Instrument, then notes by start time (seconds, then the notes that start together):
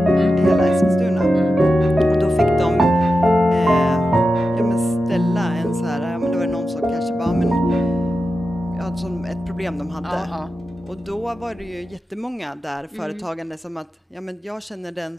grand piano
Already playing: F2 G#3 F4 G#4 C#5 F5
0.05 C#3 F#4 D#5
0.44 F#2 F#4 C#5
0.51 D#5
0.58 F4 C#5
0.82 F#3
1.21 C#3 D#4 C5
1.57 D#2 F#4 C#5
1.97 D#3 F#4 D#5
2.39 A#2 G#4 F5
2.80 F2 C5 A5
3.23 A3 A4 F5
3.67 C3 D#5 C6
4.12 A#2 C#5 A#5
4.59 A#3
5.11 F3
5.64 A#3
6.21 C#4 C#5
6.82 A#3 F5
7.26 A#1
7.35 F2
7.44 A#3
7.51 C#4 A#5
7.63 F4
7.72 C#5